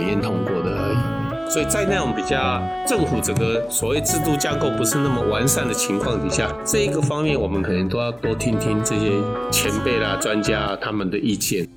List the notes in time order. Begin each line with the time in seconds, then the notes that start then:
Already playing: A3
0.07 A1, muted clean electric guitar stroke
0.21 A2 B3
0.34 muted clean electric guitar stroke
0.47 C#4 F#4 A4 C#5
0.62 A1, muted clean electric guitar stroke
0.75 F#1 C#4, muted clean electric guitar stroke
0.90 C#4 E4 A4 C#5
1.03 A1 C#4 E4 A4 C#5
1.18 muted clean electric guitar stroke
1.32 E4, muted clean electric guitar stroke
1.47 muted clean electric guitar stroke
1.59 C#2 C#4 E4 A4 C#5
1.73 muted clean electric guitar stroke
1.86 D2 A3 D4 F#4 C#5
2.14 A3 D4 F#4 C#5
2.29 D2 A3 D4 F#4 C#5
2.42 F#2 A3 D4 F#4 C#5
2.57 muted clean electric guitar stroke
2.71 muted clean electric guitar stroke
2.85 A3 D4 F#4 C#5
2.98 E2, muted clean electric guitar stroke
3.13 B3 E4 G#4 D5
3.25 F#2 B3 E4 G#4 D5
3.41 muted clean electric guitar stroke
3.54 B3 E4 G#4 D5
3.69 muted clean electric guitar stroke
3.81 G#1, muted clean electric guitar stroke
3.96 B3 E4 G#4 E5
4.08 A1 F#4, muted clean electric guitar stroke
4.22 A3 E4 F#4 C#5
4.36 A3 E4 F#4 E5
4.50 A1 E4, muted clean electric guitar stroke
4.64 A2
4.79 muted clean electric guitar stroke
4.91 A3 C#4 E4 F#4 C#5
5.05 A1, muted clean electric guitar stroke
5.19 F#1 B3, muted clean electric guitar stroke
5.35 A3 E4 F#4 C#5
5.47 A1 A3 E4 F#4 C#5
5.62 muted clean electric guitar stroke
5.75 muted clean electric guitar stroke
5.90 muted clean electric guitar stroke
6.02 C#2 A3 E4 F#4 C#5
6.18 muted clean electric guitar stroke
6.29 D2 C#4 F#4 A4 C#5
6.58 C#4 F#4 A4 C#5
6.73 D2 C#4 F#4 A4 C#5
6.86 D3 C#4 F#4 A4 C#5
7.01 muted clean electric guitar stroke
7.14 muted clean electric guitar stroke
7.28 D2 C#4 F#4 A4 C#5
7.41 E2, muted clean electric guitar stroke
7.55 B3 E4 G#4 D5
7.68 F#2 B3 E4 G#4 D5
7.84 muted clean electric guitar stroke
7.97 muted clean electric guitar stroke
8.12 muted clean electric guitar stroke
8.24 G#1 B3 E4 G#4 D5
8.39 B3 E4 G#4 E5
8.52 A1 A3, muted clean electric guitar stroke
8.67 C#4 F#4 A4 C#5
8.79 C#4 F#4 A4 E5
8.94 A1, muted clean electric guitar stroke
9.08 A2 B3
9.22 muted clean electric guitar stroke
9.34 C#4 F#4 A4 C#5
9.49 A1, muted clean electric guitar stroke
9.63 F#1 C#4, muted clean electric guitar stroke
9.77 A3 E4 F#4 C#5
9.90 A1 A3 E4 F#4 C#5
10.05 muted clean electric guitar stroke
10.17 E4, muted clean electric guitar stroke
10.32 muted clean electric guitar stroke
10.45 C#2 A3 E4 F#4 C#5
10.61 muted clean electric guitar stroke